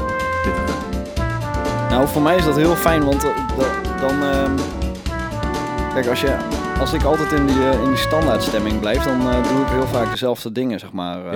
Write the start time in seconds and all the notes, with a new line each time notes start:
Already playing: F3 A#3 D#4 G4 C5
0.08 C2, ride
0.19 F2, hi-hat pedal, ride
0.32 snare, ride
0.44 G3 C4 F4 A4, kick, snare, hi-hat pedal, high conga
0.57 D#2, ride, high conga
0.67 G5, snare, hi-hat pedal, ride, low conga
0.81 C2 G3 C4 F4 A4, ride, high conga
0.93 D5, kick, hi-hat pedal, low conga
1.05 F4 A4, muted upright bass stroke, snare, ride
1.16 A#1 E4, kick, hi-hat pedal, ride, low conga
1.30 snare, ride
1.40 G1 D4, snare, hi-hat pedal
1.54 G3 C4 F4 A4, muted upright bass stroke, kick, ride, high conga
1.65 A#2, snare, hi-hat pedal, ride
1.79 G3 C4 F4 C5, ride
1.90 muted upright bass stroke, kick, hi-hat pedal, high conga, low conga
2.02 F2, ride
2.14 F4, hi-hat pedal, ride
2.27 ride
2.39 G3 C4 F4 C5, kick, snare, hi-hat pedal, high conga
2.53 muted upright bass stroke, ride, high conga
2.63 D2 G4, snare, hi-hat pedal, ride, low conga
2.77 G3 C4 F4 A4, ride, high conga
2.88 A#1, kick, hi-hat pedal, low conga
3.01 A#1 F4 C5, ride
3.12 C#2 A4, kick, hi-hat pedal, ride, low conga
3.26 muted upright bass stroke, ride
3.37 C#2, hi-hat pedal
3.49 F#3 B3 E4 A4, muted upright bass stroke, kick, ride, high conga
3.59 C#2 G4, snare, hi-hat pedal, ride
3.73 F#3 B3 E4 A4, ride
3.84 F#4, muted upright bass stroke, kick, hi-hat pedal, high conga, low conga
3.98 C#2, ride
4.09 F#2, hi-hat pedal, ride
4.21 snare, ride
4.33 F#3 A#3 C#4 E4, kick, snare, hi-hat pedal, high conga
4.46 E2, ride, high conga
4.58 snare, hi-hat pedal, ride, low conga
4.70 C#2 F#3 A#3 C#4 E4, ride, high conga
4.82 kick, hi-hat pedal, low conga
4.94 C#4 E4, muted upright bass stroke, snare, ride
5.05 B1 E4 A4 C#5 D5 B5, kick, hi-hat pedal, ride, low conga
5.19 snare, ride
5.31 A1 D4, snare, hi-hat pedal
5.42 E3 A3 D4 F#4, muted upright bass stroke, kick, ride, high conga
5.54 B2, snare, hi-hat pedal, ride
5.67 E3 A3 D4 F#4, ride
5.78 muted upright bass stroke, kick, hi-hat pedal, high conga, low conga
5.91 F#2, ride
6.03 E4, hi-hat pedal, ride
6.16 snare, ride
6.27 E3 A3 D4 E4, kick, hi-hat pedal, high conga
6.40 muted upright bass stroke, ride, high conga
6.51 D2, snare, hi-hat pedal, ride, low conga
6.56 F#4
6.64 E3 A3 D4 A4, ride, high conga
6.75 B1, kick, hi-hat pedal, low conga
6.89 B1 D4 E4, snare, ride
6.94 A4
6.99 E2 G4 E5 B5, kick, hi-hat pedal, ride, low conga
7.14 muted upright bass stroke, snare, ride
7.25 E2, hi-hat pedal
7.37 E3 A3 D4 G4, muted upright bass stroke, kick, ride, high conga
7.48 E2 A4, snare, hi-hat pedal, ride
7.62 E3 A3 D4 E4, ride
7.73 C#5, muted upright bass stroke, kick, hi-hat pedal, high conga, low conga
7.86 A#1, ride
7.96 A1 C#5 F#5, hi-hat pedal, ride
8.11 snare, ride
8.21 C#3 F#3 B3 E4, kick, hi-hat pedal, high conga
8.35 G1, ride, high conga
8.46 snare, hi-hat pedal, ride, low conga
8.59 E2 C#3 F#3 B3 E4, ride, high conga
8.70 kick, hi-hat pedal, low conga
8.83 B3 E4, muted upright bass stroke, ride
8.94 D2 E4 D5, kick, hi-hat pedal, ride, low conga
9.08 snare, ride
9.19 B1 D4, snare, hi-hat pedal
9.32 C#3 F#3 B3 E4, muted upright bass stroke, kick, ride, high conga
9.44 D3, snare, hi-hat pedal, ride
9.57 D3 F#3 B3 D4, ride
9.67 muted upright bass stroke, kick, hi-hat pedal, high conga, low conga
9.82 A1, ride
9.92 F#4, hi-hat pedal, ride
10.06 snare, ride